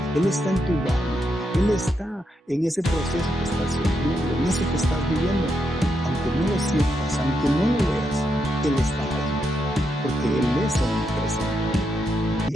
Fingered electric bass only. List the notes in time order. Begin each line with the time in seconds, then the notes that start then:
Already playing: D2
0.23 D3
0.56 A#1
0.89 B1
1.55 B1
2.87 E1
3.19 E1
3.52 E1
3.85 E1
4.18 E1
4.50 E1
4.84 E1
5.15 E1
5.49 E1
5.82 E2
6.14 E1
6.47 C#2
6.80 D2
7.12 D2
7.46 D2
7.80 D2
8.11 D2
8.44 D2
8.79 D2
9.10 D2
9.43 D2
9.77 D3
10.09 D2
10.43 D2
10.75 A1
11.09 A1
11.41 A1
11.74 A1
12.06 A1
12.38 A1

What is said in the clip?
Él está en tu valle, Él está en ese proceso que estás sufriendo, en eso que estás viviendo. Aunque no lo sientas, aunque no lo veas, Él está allí, porque Él es omnipresente. Y